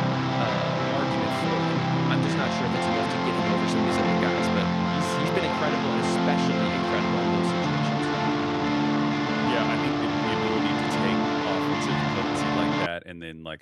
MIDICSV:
0, 0, Header, 1, 2, 480
1, 0, Start_track
1, 0, Tempo, 653595
1, 1777, Time_signature, 4, 2, 24, 8
1, 9444, End_track
2, 0, Start_track
2, 0, Title_t, "Distorted electric guitar"
2, 0, Program_c, 0, 30
2, 0, Note_on_c, 0, 48, 104
2, 0, Note_on_c, 0, 52, 106
2, 0, Note_on_c, 0, 55, 107
2, 0, Note_on_c, 0, 60, 102
2, 0, Note_on_c, 0, 64, 118
2, 84, Note_off_c, 0, 52, 0
2, 87, Note_on_c, 0, 52, 65
2, 94, Note_off_c, 0, 55, 0
2, 97, Note_on_c, 0, 55, 72
2, 100, Note_off_c, 0, 60, 0
2, 103, Note_on_c, 0, 60, 78
2, 109, Note_off_c, 0, 64, 0
2, 112, Note_on_c, 0, 64, 67
2, 206, Note_off_c, 0, 64, 0
2, 209, Note_on_c, 0, 64, 90
2, 221, Note_off_c, 0, 60, 0
2, 224, Note_on_c, 0, 60, 80
2, 231, Note_off_c, 0, 55, 0
2, 234, Note_on_c, 0, 55, 73
2, 316, Note_off_c, 0, 48, 0
2, 325, Note_on_c, 0, 48, 102
2, 332, Note_off_c, 0, 52, 0
2, 335, Note_on_c, 0, 52, 102
2, 338, Note_off_c, 0, 55, 0
2, 341, Note_on_c, 0, 55, 123
2, 343, Note_off_c, 0, 60, 0
2, 346, Note_on_c, 0, 60, 118
2, 349, Note_off_c, 0, 64, 0
2, 352, Note_on_c, 0, 64, 120
2, 562, Note_off_c, 0, 52, 0
2, 565, Note_on_c, 0, 52, 77
2, 572, Note_off_c, 0, 55, 0
2, 575, Note_on_c, 0, 55, 83
2, 583, Note_off_c, 0, 60, 0
2, 585, Note_on_c, 0, 60, 89
2, 588, Note_off_c, 0, 64, 0
2, 591, Note_on_c, 0, 64, 76
2, 682, Note_off_c, 0, 64, 0
2, 685, Note_on_c, 0, 64, 68
2, 695, Note_off_c, 0, 60, 0
2, 698, Note_on_c, 0, 60, 57
2, 705, Note_off_c, 0, 55, 0
2, 708, Note_on_c, 0, 55, 65
2, 811, Note_off_c, 0, 48, 0
2, 923, Note_off_c, 0, 64, 0
2, 926, Note_on_c, 0, 64, 75
2, 939, Note_off_c, 0, 60, 0
2, 942, Note_on_c, 0, 60, 66
2, 948, Note_off_c, 0, 55, 0
2, 951, Note_on_c, 0, 55, 52
2, 1042, Note_off_c, 0, 52, 0
2, 1045, Note_on_c, 0, 52, 89
2, 1053, Note_off_c, 0, 55, 0
2, 1056, Note_on_c, 0, 55, 91
2, 1061, Note_off_c, 0, 60, 0
2, 1064, Note_on_c, 0, 60, 97
2, 1065, Note_off_c, 0, 64, 0
2, 1068, Note_on_c, 0, 64, 99
2, 1165, Note_off_c, 0, 64, 0
2, 1168, Note_on_c, 0, 64, 70
2, 1179, Note_off_c, 0, 60, 0
2, 1182, Note_on_c, 0, 60, 70
2, 1191, Note_off_c, 0, 55, 0
2, 1194, Note_on_c, 0, 55, 62
2, 1292, Note_on_c, 0, 48, 100
2, 1296, Note_off_c, 0, 52, 0
2, 1299, Note_on_c, 0, 52, 113
2, 1301, Note_off_c, 0, 55, 0
2, 1304, Note_on_c, 0, 55, 99
2, 1305, Note_off_c, 0, 60, 0
2, 1308, Note_on_c, 0, 60, 118
2, 1314, Note_off_c, 0, 64, 0
2, 1316, Note_on_c, 0, 64, 122
2, 1410, Note_off_c, 0, 64, 0
2, 1412, Note_on_c, 0, 64, 75
2, 1425, Note_off_c, 0, 60, 0
2, 1428, Note_on_c, 0, 60, 68
2, 1434, Note_off_c, 0, 55, 0
2, 1437, Note_on_c, 0, 55, 58
2, 1640, Note_off_c, 0, 64, 0
2, 1643, Note_on_c, 0, 64, 81
2, 1654, Note_off_c, 0, 48, 0
2, 1655, Note_off_c, 0, 60, 0
2, 1658, Note_on_c, 0, 60, 80
2, 1666, Note_off_c, 0, 55, 0
2, 1669, Note_on_c, 0, 55, 73
2, 1767, Note_off_c, 0, 52, 0
2, 1770, Note_on_c, 0, 53, 99
2, 1775, Note_off_c, 0, 55, 0
2, 1778, Note_on_c, 0, 57, 98
2, 1783, Note_off_c, 0, 60, 0
2, 1786, Note_on_c, 0, 60, 104
2, 1788, Note_off_c, 0, 64, 0
2, 1791, Note_on_c, 0, 65, 104
2, 2004, Note_off_c, 0, 53, 0
2, 2007, Note_on_c, 0, 53, 70
2, 2015, Note_off_c, 0, 57, 0
2, 2018, Note_on_c, 0, 57, 66
2, 2024, Note_off_c, 0, 60, 0
2, 2027, Note_on_c, 0, 60, 71
2, 2031, Note_off_c, 0, 65, 0
2, 2034, Note_on_c, 0, 65, 84
2, 2126, Note_off_c, 0, 65, 0
2, 2129, Note_on_c, 0, 65, 83
2, 2138, Note_off_c, 0, 60, 0
2, 2140, Note_on_c, 0, 60, 67
2, 2148, Note_off_c, 0, 57, 0
2, 2151, Note_on_c, 0, 57, 64
2, 2242, Note_off_c, 0, 53, 0
2, 2245, Note_on_c, 0, 53, 104
2, 2250, Note_off_c, 0, 57, 0
2, 2253, Note_on_c, 0, 57, 121
2, 2260, Note_off_c, 0, 60, 0
2, 2263, Note_on_c, 0, 60, 112
2, 2268, Note_off_c, 0, 65, 0
2, 2271, Note_on_c, 0, 65, 123
2, 2480, Note_off_c, 0, 53, 0
2, 2483, Note_on_c, 0, 53, 72
2, 2492, Note_off_c, 0, 57, 0
2, 2495, Note_on_c, 0, 57, 82
2, 2500, Note_off_c, 0, 60, 0
2, 2503, Note_on_c, 0, 60, 90
2, 2506, Note_off_c, 0, 65, 0
2, 2509, Note_on_c, 0, 65, 90
2, 2603, Note_off_c, 0, 65, 0
2, 2606, Note_on_c, 0, 65, 65
2, 2619, Note_off_c, 0, 60, 0
2, 2622, Note_on_c, 0, 60, 71
2, 2629, Note_off_c, 0, 57, 0
2, 2632, Note_on_c, 0, 57, 57
2, 2841, Note_off_c, 0, 65, 0
2, 2844, Note_on_c, 0, 65, 69
2, 2856, Note_off_c, 0, 60, 0
2, 2859, Note_on_c, 0, 60, 71
2, 2868, Note_off_c, 0, 57, 0
2, 2871, Note_on_c, 0, 57, 58
2, 2964, Note_off_c, 0, 53, 0
2, 2967, Note_on_c, 0, 53, 81
2, 2975, Note_off_c, 0, 57, 0
2, 2978, Note_on_c, 0, 57, 89
2, 2981, Note_off_c, 0, 60, 0
2, 2984, Note_on_c, 0, 60, 103
2, 2987, Note_off_c, 0, 65, 0
2, 2990, Note_on_c, 0, 65, 99
2, 3086, Note_off_c, 0, 65, 0
2, 3089, Note_on_c, 0, 65, 78
2, 3097, Note_off_c, 0, 60, 0
2, 3100, Note_on_c, 0, 60, 74
2, 3111, Note_off_c, 0, 57, 0
2, 3114, Note_on_c, 0, 57, 61
2, 3209, Note_off_c, 0, 53, 0
2, 3212, Note_on_c, 0, 53, 117
2, 3216, Note_off_c, 0, 57, 0
2, 3219, Note_on_c, 0, 57, 114
2, 3225, Note_off_c, 0, 60, 0
2, 3228, Note_on_c, 0, 60, 107
2, 3233, Note_off_c, 0, 65, 0
2, 3236, Note_on_c, 0, 65, 116
2, 3327, Note_off_c, 0, 65, 0
2, 3330, Note_on_c, 0, 65, 78
2, 3343, Note_off_c, 0, 60, 0
2, 3346, Note_on_c, 0, 60, 68
2, 3354, Note_off_c, 0, 57, 0
2, 3357, Note_on_c, 0, 57, 57
2, 3566, Note_off_c, 0, 65, 0
2, 3569, Note_on_c, 0, 65, 83
2, 3582, Note_off_c, 0, 60, 0
2, 3585, Note_on_c, 0, 60, 78
2, 3592, Note_off_c, 0, 57, 0
2, 3595, Note_on_c, 0, 57, 62
2, 3686, Note_off_c, 0, 53, 0
2, 3689, Note_on_c, 0, 53, 91
2, 3699, Note_off_c, 0, 57, 0
2, 3702, Note_on_c, 0, 57, 94
2, 3705, Note_off_c, 0, 60, 0
2, 3708, Note_on_c, 0, 60, 93
2, 3712, Note_off_c, 0, 65, 0
2, 3715, Note_on_c, 0, 65, 97
2, 3927, Note_off_c, 0, 53, 0
2, 3930, Note_on_c, 0, 53, 77
2, 3938, Note_off_c, 0, 57, 0
2, 3941, Note_on_c, 0, 57, 66
2, 3947, Note_off_c, 0, 60, 0
2, 3950, Note_on_c, 0, 60, 66
2, 3952, Note_off_c, 0, 65, 0
2, 3955, Note_on_c, 0, 65, 82
2, 4047, Note_off_c, 0, 65, 0
2, 4049, Note_on_c, 0, 65, 71
2, 4062, Note_off_c, 0, 60, 0
2, 4065, Note_on_c, 0, 60, 68
2, 4071, Note_off_c, 0, 57, 0
2, 4074, Note_on_c, 0, 57, 75
2, 4164, Note_off_c, 0, 53, 0
2, 4167, Note_on_c, 0, 53, 111
2, 4174, Note_off_c, 0, 57, 0
2, 4177, Note_on_c, 0, 57, 108
2, 4183, Note_off_c, 0, 60, 0
2, 4186, Note_on_c, 0, 60, 123
2, 4190, Note_off_c, 0, 65, 0
2, 4193, Note_on_c, 0, 65, 127
2, 4409, Note_off_c, 0, 53, 0
2, 4411, Note_on_c, 0, 53, 77
2, 4417, Note_off_c, 0, 57, 0
2, 4420, Note_on_c, 0, 57, 84
2, 4426, Note_off_c, 0, 60, 0
2, 4429, Note_on_c, 0, 60, 76
2, 4435, Note_off_c, 0, 65, 0
2, 4438, Note_on_c, 0, 65, 81
2, 4526, Note_off_c, 0, 65, 0
2, 4529, Note_on_c, 0, 65, 72
2, 4539, Note_off_c, 0, 60, 0
2, 4541, Note_on_c, 0, 60, 73
2, 4550, Note_off_c, 0, 57, 0
2, 4553, Note_on_c, 0, 57, 61
2, 4767, Note_off_c, 0, 65, 0
2, 4770, Note_on_c, 0, 65, 69
2, 4782, Note_off_c, 0, 60, 0
2, 4785, Note_on_c, 0, 60, 78
2, 4793, Note_off_c, 0, 57, 0
2, 4796, Note_on_c, 0, 57, 60
2, 4888, Note_off_c, 0, 53, 0
2, 4891, Note_on_c, 0, 53, 90
2, 4896, Note_off_c, 0, 57, 0
2, 4899, Note_on_c, 0, 57, 95
2, 4905, Note_off_c, 0, 60, 0
2, 4908, Note_on_c, 0, 60, 86
2, 4911, Note_off_c, 0, 65, 0
2, 4914, Note_on_c, 0, 65, 97
2, 5007, Note_off_c, 0, 65, 0
2, 5010, Note_on_c, 0, 65, 81
2, 5019, Note_off_c, 0, 60, 0
2, 5022, Note_on_c, 0, 60, 66
2, 5031, Note_off_c, 0, 57, 0
2, 5034, Note_on_c, 0, 57, 62
2, 5125, Note_off_c, 0, 53, 0
2, 5128, Note_on_c, 0, 53, 103
2, 5137, Note_off_c, 0, 57, 0
2, 5140, Note_on_c, 0, 57, 116
2, 5145, Note_off_c, 0, 60, 0
2, 5148, Note_on_c, 0, 60, 127
2, 5152, Note_off_c, 0, 65, 0
2, 5155, Note_on_c, 0, 65, 127
2, 5242, Note_off_c, 0, 65, 0
2, 5245, Note_on_c, 0, 65, 78
2, 5254, Note_off_c, 0, 60, 0
2, 5257, Note_on_c, 0, 60, 72
2, 5269, Note_off_c, 0, 57, 0
2, 5272, Note_on_c, 0, 57, 71
2, 5482, Note_off_c, 0, 65, 0
2, 5485, Note_on_c, 0, 65, 96
2, 5497, Note_off_c, 0, 60, 0
2, 5500, Note_on_c, 0, 60, 86
2, 5507, Note_off_c, 0, 57, 0
2, 5509, Note_on_c, 0, 57, 71
2, 5605, Note_off_c, 0, 53, 0
2, 5608, Note_on_c, 0, 50, 94
2, 5612, Note_off_c, 0, 57, 0
2, 5615, Note_on_c, 0, 57, 96
2, 5622, Note_off_c, 0, 60, 0
2, 5625, Note_on_c, 0, 62, 108
2, 5631, Note_off_c, 0, 65, 0
2, 5634, Note_on_c, 0, 65, 114
2, 5846, Note_off_c, 0, 50, 0
2, 5849, Note_on_c, 0, 50, 86
2, 5854, Note_off_c, 0, 57, 0
2, 5857, Note_on_c, 0, 57, 73
2, 5864, Note_off_c, 0, 62, 0
2, 5867, Note_on_c, 0, 62, 88
2, 5872, Note_off_c, 0, 65, 0
2, 5874, Note_on_c, 0, 65, 80
2, 5965, Note_off_c, 0, 65, 0
2, 5968, Note_on_c, 0, 65, 83
2, 5978, Note_off_c, 0, 62, 0
2, 5981, Note_on_c, 0, 62, 78
2, 5987, Note_off_c, 0, 57, 0
2, 5990, Note_on_c, 0, 57, 71
2, 6075, Note_off_c, 0, 50, 0
2, 6078, Note_on_c, 0, 50, 117
2, 6087, Note_off_c, 0, 57, 0
2, 6090, Note_on_c, 0, 57, 120
2, 6095, Note_off_c, 0, 62, 0
2, 6098, Note_on_c, 0, 62, 119
2, 6102, Note_off_c, 0, 65, 0
2, 6105, Note_on_c, 0, 65, 115
2, 6328, Note_off_c, 0, 50, 0
2, 6331, Note_on_c, 0, 50, 69
2, 6336, Note_off_c, 0, 57, 0
2, 6339, Note_on_c, 0, 57, 81
2, 6343, Note_off_c, 0, 62, 0
2, 6346, Note_on_c, 0, 62, 82
2, 6350, Note_off_c, 0, 65, 0
2, 6353, Note_on_c, 0, 65, 86
2, 6442, Note_off_c, 0, 65, 0
2, 6445, Note_on_c, 0, 65, 69
2, 6455, Note_off_c, 0, 62, 0
2, 6458, Note_on_c, 0, 62, 66
2, 6463, Note_off_c, 0, 57, 0
2, 6466, Note_on_c, 0, 57, 65
2, 6682, Note_off_c, 0, 65, 0
2, 6685, Note_on_c, 0, 65, 82
2, 6696, Note_off_c, 0, 62, 0
2, 6699, Note_on_c, 0, 62, 70
2, 6707, Note_off_c, 0, 57, 0
2, 6710, Note_on_c, 0, 57, 54
2, 6800, Note_off_c, 0, 50, 0
2, 6803, Note_on_c, 0, 50, 88
2, 6811, Note_off_c, 0, 57, 0
2, 6814, Note_on_c, 0, 57, 92
2, 6817, Note_off_c, 0, 62, 0
2, 6820, Note_on_c, 0, 62, 101
2, 6823, Note_off_c, 0, 65, 0
2, 6826, Note_on_c, 0, 65, 100
2, 6920, Note_off_c, 0, 65, 0
2, 6923, Note_on_c, 0, 65, 81
2, 6936, Note_off_c, 0, 62, 0
2, 6939, Note_on_c, 0, 62, 65
2, 6947, Note_off_c, 0, 57, 0
2, 6950, Note_on_c, 0, 57, 68
2, 7041, Note_off_c, 0, 50, 0
2, 7044, Note_on_c, 0, 50, 99
2, 7050, Note_off_c, 0, 57, 0
2, 7053, Note_on_c, 0, 57, 117
2, 7059, Note_off_c, 0, 62, 0
2, 7062, Note_on_c, 0, 62, 109
2, 7067, Note_off_c, 0, 65, 0
2, 7070, Note_on_c, 0, 65, 127
2, 7162, Note_off_c, 0, 65, 0
2, 7165, Note_on_c, 0, 65, 80
2, 7176, Note_off_c, 0, 62, 0
2, 7179, Note_on_c, 0, 62, 77
2, 7186, Note_off_c, 0, 57, 0
2, 7188, Note_on_c, 0, 57, 65
2, 7394, Note_off_c, 0, 65, 0
2, 7403, Note_on_c, 0, 65, 90
2, 7406, Note_off_c, 0, 62, 0
2, 7415, Note_on_c, 0, 62, 81
2, 7418, Note_off_c, 0, 57, 0
2, 7426, Note_on_c, 0, 57, 71
2, 7517, Note_off_c, 0, 50, 0
2, 7520, Note_on_c, 0, 50, 101
2, 7521, Note_off_c, 0, 57, 0
2, 7530, Note_off_c, 0, 62, 0
2, 7530, Note_on_c, 0, 57, 93
2, 7537, Note_off_c, 0, 65, 0
2, 7538, Note_on_c, 0, 62, 106
2, 7546, Note_on_c, 0, 65, 108
2, 7749, Note_off_c, 0, 50, 0
2, 7757, Note_off_c, 0, 57, 0
2, 7758, Note_on_c, 0, 50, 64
2, 7764, Note_off_c, 0, 62, 0
2, 7766, Note_on_c, 0, 57, 73
2, 7773, Note_on_c, 0, 62, 76
2, 7774, Note_off_c, 0, 65, 0
2, 7783, Note_on_c, 0, 65, 77
2, 7872, Note_off_c, 0, 65, 0
2, 7881, Note_on_c, 0, 65, 74
2, 7886, Note_off_c, 0, 62, 0
2, 7895, Note_on_c, 0, 62, 68
2, 7898, Note_off_c, 0, 57, 0
2, 7906, Note_on_c, 0, 57, 67
2, 7994, Note_off_c, 0, 50, 0
2, 8003, Note_on_c, 0, 50, 114
2, 8006, Note_off_c, 0, 57, 0
2, 8013, Note_off_c, 0, 62, 0
2, 8015, Note_on_c, 0, 57, 116
2, 8020, Note_off_c, 0, 65, 0
2, 8022, Note_on_c, 0, 62, 119
2, 8029, Note_on_c, 0, 65, 118
2, 8236, Note_off_c, 0, 50, 0
2, 8245, Note_on_c, 0, 50, 76
2, 8246, Note_off_c, 0, 57, 0
2, 8254, Note_off_c, 0, 62, 0
2, 8255, Note_on_c, 0, 57, 70
2, 8260, Note_off_c, 0, 65, 0
2, 8263, Note_on_c, 0, 62, 81
2, 8269, Note_on_c, 0, 65, 81
2, 8352, Note_off_c, 0, 65, 0
2, 8361, Note_on_c, 0, 65, 72
2, 8370, Note_off_c, 0, 62, 0
2, 8379, Note_on_c, 0, 62, 63
2, 8381, Note_off_c, 0, 57, 0
2, 8390, Note_on_c, 0, 57, 62
2, 8596, Note_off_c, 0, 65, 0
2, 8605, Note_on_c, 0, 65, 74
2, 8609, Note_off_c, 0, 50, 0
2, 8610, Note_off_c, 0, 62, 0
2, 8619, Note_on_c, 0, 62, 65
2, 8621, Note_off_c, 0, 57, 0
2, 8630, Note_on_c, 0, 57, 58
2, 8730, Note_on_c, 0, 50, 73
2, 8731, Note_off_c, 0, 57, 0
2, 8737, Note_off_c, 0, 62, 0
2, 8740, Note_on_c, 0, 57, 102
2, 8745, Note_off_c, 0, 65, 0
2, 8746, Note_on_c, 0, 62, 99
2, 8754, Note_on_c, 0, 65, 95
2, 8834, Note_off_c, 0, 65, 0
2, 8843, Note_on_c, 0, 65, 78
2, 8847, Note_off_c, 0, 62, 0
2, 8856, Note_on_c, 0, 62, 67
2, 8858, Note_off_c, 0, 57, 0
2, 8867, Note_on_c, 0, 57, 65
2, 8959, Note_off_c, 0, 50, 0
2, 8967, Note_on_c, 0, 50, 110
2, 8968, Note_off_c, 0, 57, 0
2, 8976, Note_off_c, 0, 62, 0
2, 8977, Note_on_c, 0, 57, 97
2, 8982, Note_off_c, 0, 65, 0
2, 8984, Note_on_c, 0, 62, 117
2, 8991, Note_on_c, 0, 65, 118
2, 9081, Note_off_c, 0, 65, 0
2, 9089, Note_on_c, 0, 65, 77
2, 9095, Note_off_c, 0, 62, 0
2, 9104, Note_on_c, 0, 62, 63
2, 9108, Note_off_c, 0, 57, 0
2, 9116, Note_on_c, 0, 57, 63
2, 9324, Note_off_c, 0, 65, 0
2, 9333, Note_off_c, 0, 50, 0
2, 9333, Note_on_c, 0, 65, 91
2, 9335, Note_off_c, 0, 62, 0
2, 9344, Note_on_c, 0, 62, 76
2, 9347, Note_off_c, 0, 57, 0
2, 9356, Note_on_c, 0, 57, 76
2, 9440, Note_off_c, 0, 65, 0
2, 9444, Note_off_c, 0, 57, 0
2, 9444, Note_off_c, 0, 62, 0
2, 9444, End_track
0, 0, End_of_file